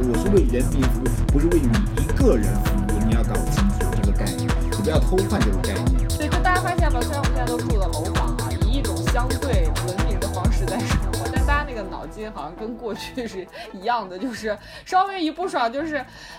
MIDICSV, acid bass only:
0, 0, Header, 1, 2, 480
1, 0, Start_track
1, 0, Key_signature, 1, "minor"
1, 0, Tempo, 458015
1, 388, Time_signature, 4, 2, 24, 8
1, 15133, End_track
2, 0, Start_track
2, 0, Title_t, "Acid bass"
2, 0, Program_c, 0, 38
2, 33, Note_on_c, 0, 47, 97
2, 148, Note_on_c, 0, 45, 108
2, 164, Note_off_c, 0, 47, 0
2, 189, Note_off_c, 0, 45, 0
2, 273, Note_on_c, 0, 45, 76
2, 368, Note_off_c, 0, 45, 0
2, 387, Note_on_c, 0, 40, 104
2, 456, Note_off_c, 0, 40, 0
2, 514, Note_on_c, 0, 40, 75
2, 627, Note_on_c, 0, 45, 78
2, 643, Note_off_c, 0, 40, 0
2, 730, Note_off_c, 0, 45, 0
2, 751, Note_on_c, 0, 40, 73
2, 866, Note_on_c, 0, 47, 101
2, 881, Note_off_c, 0, 40, 0
2, 990, Note_on_c, 0, 45, 111
2, 1006, Note_off_c, 0, 47, 0
2, 1029, Note_off_c, 0, 45, 0
2, 1107, Note_on_c, 0, 45, 78
2, 1210, Note_off_c, 0, 45, 0
2, 1231, Note_on_c, 0, 40, 102
2, 1295, Note_off_c, 0, 40, 0
2, 1347, Note_on_c, 0, 40, 86
2, 1471, Note_on_c, 0, 45, 82
2, 1487, Note_off_c, 0, 40, 0
2, 1567, Note_off_c, 0, 45, 0
2, 1587, Note_on_c, 0, 40, 78
2, 1712, Note_on_c, 0, 47, 97
2, 1728, Note_off_c, 0, 40, 0
2, 1827, Note_on_c, 0, 45, 94
2, 1843, Note_off_c, 0, 47, 0
2, 1869, Note_off_c, 0, 45, 0
2, 1953, Note_on_c, 0, 45, 79
2, 2048, Note_off_c, 0, 45, 0
2, 2067, Note_on_c, 0, 40, 103
2, 2136, Note_off_c, 0, 40, 0
2, 2191, Note_on_c, 0, 40, 77
2, 2307, Note_on_c, 0, 45, 83
2, 2323, Note_off_c, 0, 40, 0
2, 2410, Note_off_c, 0, 45, 0
2, 2432, Note_on_c, 0, 40, 83
2, 2549, Note_on_c, 0, 47, 101
2, 2564, Note_off_c, 0, 40, 0
2, 2672, Note_on_c, 0, 45, 98
2, 2688, Note_off_c, 0, 47, 0
2, 2710, Note_off_c, 0, 45, 0
2, 2789, Note_on_c, 0, 45, 80
2, 2892, Note_off_c, 0, 45, 0
2, 2915, Note_on_c, 0, 40, 113
2, 2977, Note_off_c, 0, 40, 0
2, 3028, Note_on_c, 0, 40, 81
2, 3153, Note_on_c, 0, 45, 79
2, 3169, Note_off_c, 0, 40, 0
2, 3248, Note_off_c, 0, 45, 0
2, 3267, Note_on_c, 0, 40, 84
2, 3393, Note_on_c, 0, 47, 108
2, 3408, Note_off_c, 0, 40, 0
2, 3508, Note_on_c, 0, 38, 74
2, 3524, Note_off_c, 0, 47, 0
2, 3577, Note_off_c, 0, 38, 0
2, 3633, Note_on_c, 0, 50, 75
2, 3728, Note_off_c, 0, 50, 0
2, 3748, Note_on_c, 0, 38, 98
2, 3851, Note_off_c, 0, 38, 0
2, 3872, Note_on_c, 0, 38, 96
2, 3986, Note_on_c, 0, 42, 103
2, 4002, Note_off_c, 0, 38, 0
2, 4090, Note_off_c, 0, 42, 0
2, 4112, Note_on_c, 0, 45, 80
2, 4207, Note_off_c, 0, 45, 0
2, 4227, Note_on_c, 0, 40, 80
2, 4352, Note_on_c, 0, 47, 99
2, 4368, Note_off_c, 0, 40, 0
2, 4467, Note_on_c, 0, 45, 100
2, 4483, Note_off_c, 0, 47, 0
2, 4509, Note_off_c, 0, 45, 0
2, 4592, Note_on_c, 0, 45, 78
2, 4687, Note_off_c, 0, 45, 0
2, 4707, Note_on_c, 0, 40, 102
2, 4776, Note_off_c, 0, 40, 0
2, 4832, Note_on_c, 0, 40, 85
2, 4947, Note_on_c, 0, 45, 77
2, 4963, Note_off_c, 0, 40, 0
2, 5050, Note_off_c, 0, 45, 0
2, 5072, Note_on_c, 0, 40, 82
2, 5187, Note_on_c, 0, 47, 107
2, 5203, Note_off_c, 0, 40, 0
2, 5312, Note_on_c, 0, 45, 108
2, 5328, Note_off_c, 0, 47, 0
2, 5351, Note_off_c, 0, 45, 0
2, 5427, Note_on_c, 0, 45, 75
2, 5530, Note_off_c, 0, 45, 0
2, 5552, Note_on_c, 0, 40, 100
2, 5616, Note_off_c, 0, 40, 0
2, 5668, Note_on_c, 0, 40, 79
2, 5793, Note_on_c, 0, 45, 75
2, 5809, Note_off_c, 0, 40, 0
2, 5888, Note_off_c, 0, 45, 0
2, 5908, Note_on_c, 0, 40, 81
2, 6032, Note_on_c, 0, 47, 98
2, 6048, Note_off_c, 0, 40, 0
2, 6149, Note_on_c, 0, 45, 98
2, 6164, Note_off_c, 0, 47, 0
2, 6189, Note_off_c, 0, 45, 0
2, 6275, Note_on_c, 0, 45, 77
2, 6369, Note_off_c, 0, 45, 0
2, 6389, Note_on_c, 0, 40, 105
2, 6457, Note_off_c, 0, 40, 0
2, 6514, Note_on_c, 0, 40, 75
2, 6629, Note_on_c, 0, 45, 83
2, 6644, Note_off_c, 0, 40, 0
2, 6731, Note_off_c, 0, 45, 0
2, 6756, Note_on_c, 0, 40, 87
2, 6870, Note_on_c, 0, 47, 99
2, 6886, Note_off_c, 0, 40, 0
2, 6994, Note_on_c, 0, 45, 100
2, 7009, Note_off_c, 0, 47, 0
2, 7031, Note_off_c, 0, 45, 0
2, 7109, Note_on_c, 0, 45, 87
2, 7211, Note_off_c, 0, 45, 0
2, 7233, Note_on_c, 0, 40, 110
2, 7296, Note_off_c, 0, 40, 0
2, 7348, Note_on_c, 0, 40, 77
2, 7475, Note_on_c, 0, 45, 76
2, 7490, Note_off_c, 0, 40, 0
2, 7569, Note_off_c, 0, 45, 0
2, 7590, Note_on_c, 0, 40, 86
2, 7714, Note_on_c, 0, 47, 101
2, 7730, Note_off_c, 0, 40, 0
2, 7828, Note_on_c, 0, 45, 102
2, 7844, Note_off_c, 0, 47, 0
2, 7869, Note_off_c, 0, 45, 0
2, 7953, Note_on_c, 0, 45, 80
2, 8048, Note_off_c, 0, 45, 0
2, 8068, Note_on_c, 0, 40, 104
2, 8137, Note_off_c, 0, 40, 0
2, 8196, Note_on_c, 0, 40, 80
2, 8311, Note_on_c, 0, 45, 78
2, 8326, Note_off_c, 0, 40, 0
2, 8412, Note_off_c, 0, 45, 0
2, 8435, Note_on_c, 0, 40, 75
2, 8550, Note_on_c, 0, 47, 103
2, 8566, Note_off_c, 0, 40, 0
2, 8674, Note_on_c, 0, 45, 108
2, 8690, Note_off_c, 0, 47, 0
2, 8712, Note_off_c, 0, 45, 0
2, 8790, Note_on_c, 0, 45, 81
2, 8892, Note_off_c, 0, 45, 0
2, 8914, Note_on_c, 0, 40, 101
2, 8977, Note_off_c, 0, 40, 0
2, 9030, Note_on_c, 0, 40, 85
2, 9154, Note_on_c, 0, 45, 81
2, 9170, Note_off_c, 0, 40, 0
2, 9249, Note_off_c, 0, 45, 0
2, 9271, Note_on_c, 0, 40, 76
2, 9395, Note_on_c, 0, 47, 104
2, 9411, Note_off_c, 0, 40, 0
2, 9510, Note_on_c, 0, 45, 104
2, 9526, Note_off_c, 0, 47, 0
2, 9550, Note_off_c, 0, 45, 0
2, 9635, Note_on_c, 0, 45, 75
2, 9729, Note_off_c, 0, 45, 0
2, 9750, Note_on_c, 0, 40, 109
2, 9817, Note_off_c, 0, 40, 0
2, 9875, Note_on_c, 0, 40, 79
2, 9990, Note_on_c, 0, 45, 81
2, 10005, Note_off_c, 0, 40, 0
2, 10092, Note_off_c, 0, 45, 0
2, 10114, Note_on_c, 0, 40, 78
2, 10228, Note_on_c, 0, 47, 102
2, 10244, Note_off_c, 0, 40, 0
2, 10353, Note_on_c, 0, 45, 102
2, 10368, Note_off_c, 0, 47, 0
2, 10391, Note_off_c, 0, 45, 0
2, 10468, Note_on_c, 0, 45, 82
2, 10571, Note_off_c, 0, 45, 0
2, 10593, Note_on_c, 0, 40, 109
2, 10656, Note_off_c, 0, 40, 0
2, 10710, Note_on_c, 0, 40, 76
2, 10834, Note_on_c, 0, 45, 77
2, 10850, Note_off_c, 0, 40, 0
2, 10928, Note_off_c, 0, 45, 0
2, 10950, Note_on_c, 0, 40, 87
2, 11074, Note_on_c, 0, 47, 101
2, 11089, Note_off_c, 0, 40, 0
2, 11190, Note_on_c, 0, 45, 106
2, 11206, Note_off_c, 0, 47, 0
2, 11230, Note_off_c, 0, 45, 0
2, 11315, Note_on_c, 0, 45, 79
2, 11409, Note_off_c, 0, 45, 0
2, 11430, Note_on_c, 0, 40, 96
2, 11498, Note_off_c, 0, 40, 0
2, 11555, Note_on_c, 0, 40, 71
2, 11670, Note_on_c, 0, 45, 84
2, 11686, Note_off_c, 0, 40, 0
2, 11772, Note_off_c, 0, 45, 0
2, 11795, Note_on_c, 0, 40, 78
2, 11857, Note_off_c, 0, 40, 0
2, 11909, Note_on_c, 0, 40, 87
2, 12132, Note_off_c, 0, 40, 0
2, 15133, End_track
0, 0, End_of_file